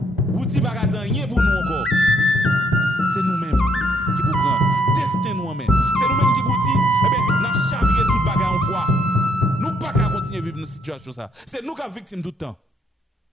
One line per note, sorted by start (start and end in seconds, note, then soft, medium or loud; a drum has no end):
0.02 taiko high medium
0.18 taiko low-mid loud
0.18 taiko mid medium
0.18 taiko high soft
0.28 taiko low-mid medium
0.28 taiko mid medium
0.28 taiko high medium
0.45 taiko low-mid medium
0.45 taiko mid medium
0.45 taiko high medium
0.56 taiko low-mid loud
0.56 taiko mid loud
0.56 taiko high medium
0.73 taiko high soft
0.83 taiko low-mid loud
0.83 taiko mid loud
0.83 taiko high medium
1.00 taiko high soft
1.10 taiko low-mid medium
1.10 taiko mid medium
1.10 taiko high soft
1.26 taiko high soft
1.37 1.65 F6 medium
1.37 taiko loud
1.37 taiko high medium
1.54 taiko high soft
1.63 1.87 E6 medium
1.63 taiko high soft
1.81 taiko high soft
1.85 1.92 B6 medium
1.90 2.17 A6 loud
1.90 taiko low-mid medium
1.90 taiko mid medium
1.90 taiko high medium
2.08 taiko low-mid medium
2.08 taiko mid medium
2.08 taiko high soft
2.17 2.46 A6 medium
2.17 taiko low-mid medium
2.17 taiko mid medium
2.17 taiko high medium
2.35 taiko low-mid medium
2.35 taiko mid medium
2.35 taiko high soft
2.45 2.70 F6 medium
2.45 taiko low-mid loud
2.45 taiko mid loud
2.45 taiko high medium
2.71 3.01 F6 medium
2.71 taiko low-mid medium
2.71 taiko mid loud
2.71 taiko high medium
2.89 taiko high soft
2.99 3.42 E6 medium
2.99 taiko high medium
3.16 taiko high soft
3.27 taiko high medium
3.43 taiko high soft
3.53 3.61 E6 medium
3.53 taiko loud
3.53 taiko high medium
3.60 3.68 C6 medium
3.67 3.75 E6 medium
3.67 taiko high soft
3.74 3.82 A6 medium
3.81 4.01 F6 medium
3.81 taiko high medium
3.98 4.08 F6 medium
3.98 taiko high soft
4.06 4.34 E6 medium
4.06 taiko low-mid medium
4.06 taiko mid medium
4.06 taiko high medium
4.24 taiko low-mid medium
4.24 taiko mid medium
4.24 taiko high soft
4.33 5.41 B5 medium
4.33 taiko low-mid medium
4.33 taiko mid medium
4.33 taiko high medium
4.50 taiko low-mid medium
4.50 taiko mid medium
4.50 taiko high soft
4.61 taiko low-mid loud
4.61 taiko mid loud
4.61 taiko high medium
4.88 taiko low-mid medium
4.88 taiko mid loud
5.04 taiko high soft
5.14 taiko high medium
5.32 taiko high soft
5.58 taiko high soft
5.68 5.97 E6 medium
5.68 taiko loud
5.68 taiko low-mid loud
5.68 taiko mid medium
5.68 taiko high medium
5.85 taiko high soft
5.95 6.21 C6 medium
5.95 taiko high soft
6.11 taiko low-mid medium
6.11 taiko mid medium
6.11 taiko high soft
6.21 6.50 C6 medium
6.21 taiko low-mid medium
6.21 taiko mid loud
6.21 taiko high medium
6.37 taiko high soft
6.48 6.58 B5 medium
6.48 taiko low-mid medium
6.48 taiko mid medium
6.48 taiko high medium
6.56 6.66 C6 medium
6.64 6.75 B5 medium
6.64 taiko low-mid medium
6.64 taiko mid medium
6.64 taiko high soft
6.74 7.19 B5 medium
6.74 taiko low-mid loud
6.74 taiko mid loud
6.74 taiko high medium
7.01 taiko low-mid medium
7.01 taiko mid medium
7.01 taiko high medium
7.17 7.30 C6 medium
7.17 taiko low-mid medium
7.17 taiko mid medium
7.17 taiko high soft
7.28 7.71 F6 medium
7.28 taiko low-mid loud
7.28 taiko mid loud
7.28 taiko high medium
7.46 taiko high soft
7.55 taiko low-mid loud
7.55 taiko mid medium
7.55 taiko high soft
7.72 taiko high soft
7.81 8.10 E6 loud
7.81 taiko loud
7.81 taiko low-mid medium
7.81 taiko mid medium
7.81 taiko high medium
7.98 taiko low-mid medium
7.98 taiko mid medium
7.98 taiko high soft
8.08 8.34 C6 medium
8.08 taiko medium
8.08 taiko low-mid medium
8.08 taiko mid medium
8.08 taiko high medium
8.25 taiko low-mid medium
8.25 taiko mid medium
8.25 taiko high soft
8.35 8.63 C6 medium
8.35 taiko low-mid medium
8.35 taiko mid medium
8.35 taiko high medium
8.51 taiko low-mid medium
8.51 taiko mid medium
8.51 taiko high soft
8.62 9.68 E6 medium
8.62 taiko low-mid medium
8.62 taiko mid medium
8.62 taiko high medium
8.80 taiko high soft
8.88 taiko low-mid loud
8.88 taiko mid loud
8.88 taiko high medium
9.06 taiko high soft
9.15 taiko low-mid medium
9.15 taiko mid loud
9.15 taiko high medium
9.33 taiko high soft
9.42 taiko low-mid loud
9.42 taiko mid loud
9.42 taiko high medium
9.60 taiko high soft
9.70 taiko high medium
9.86 taiko high soft
9.95 10.20 E6 medium
9.95 taiko medium
9.95 taiko low-mid loud
9.95 taiko mid loud
9.95 taiko high medium